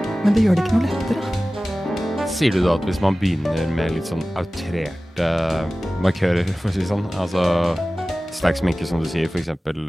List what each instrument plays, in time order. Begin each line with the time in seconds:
Already playing: grand piano E3 A3 C#4 D#4 G4
0.04 upright bass A2, trombone E4, ride
0.24 snare
0.36 upright bass G2, hi-hat pedal, ride
0.56 trombone F#4, ride
0.68 upright bass F#2, trombone E4, ride
0.88 grand piano G#3 A#3 C4 D#4 G4, trombone C#4, snare
1.00 upright bass G#2, trombone C4, ride
1.21 snare
1.32 upright bass G2, hi-hat pedal, ride
1.52 trombone G#3, muted upright bass stroke, snare
1.63 upright bass D#2, trombone G3, hi-hat pedal, ride
1.84 trombone G#3, grand piano A3 C4 D4 D#4 G4
1.96 upright bass F2, trombone A3, ride
2.16 trombone D4, snare
2.28 upright bass D2, snare, hi-hat pedal
2.50 snare
2.60 upright bass D#2, grand piano A3 C4 D4 D#4 G4, mid tom
2.80 muted upright bass stroke, mid tom
2.93 upright bass F2, kick, crash
3.24 upright bass G2, hi-hat pedal, ride
3.45 trombone D4, hollow-body jazz guitar D5, ride
3.57 upright bass A#2, trombone C4, hollow-body jazz guitar C5, snare, hi-hat pedal, ride
3.76 grand piano A3 C4 C#4 F4 G4, trombone A3, hollow-body jazz guitar A4, kick
3.88 upright bass A2, trombone G3, hollow-body jazz guitar G4, ride
4.20 upright bass G2, ride
4.41 muted upright bass stroke
4.53 upright bass F2, grand piano A3 C4 C#4 F4 G4, hi-hat pedal, ride
4.85 upright bass D2, ride
5.17 upright bass C2, hi-hat pedal, ride
5.38 ride
5.50 upright bass F1, grand piano A3 C4 E4 F4 G4, hi-hat pedal, ride
5.71 ride
5.82 upright bass F#1, grand piano G#3 C#4 E4 F#4 A#4, ride
6.03 snare
6.15 upright bass G#1, ride
6.35 snare
6.47 upright bass C#2, hi-hat pedal, ride
6.67 snare, ride
6.79 upright bass D#2, grand piano G#3 C4 D#4 G4 A#4, ride
7.11 upright bass F2, hi-hat pedal, ride
7.22 snare
7.31 trombone C4, hollow-body jazz guitar C5, snare, ride
7.43 upright bass G2, trombone D4, hollow-body jazz guitar D5, hi-hat pedal, ride
7.64 snare, ride
7.76 upright bass F#2, trombone E4, hollow-body jazz guitar E5, ride
7.95 trombone F#4, hollow-body jazz guitar F#5, snare
8.07 upright bass E2, trombone D#4, hollow-body jazz guitar D#5, hi-hat pedal, ride
8.28 ride
8.40 upright bass C#2, trombone C#4, hollow-body jazz guitar C#5, ride
8.60 grand piano G3 C4 E4 F4 A4
8.72 upright bass F2, ride
8.92 kick
9.04 upright bass E2, grand piano G3 C4 E4 F4 A4, hi-hat pedal, ride
9.25 ride
9.36 upright bass C2, hi-hat pedal, ride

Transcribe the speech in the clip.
men det gjør det ikke noe lettere. Sier du da at hvis man begynner med litt sånn outrerte markører, for å si det sånn, altså sterk sminke, som du sier, f.eks.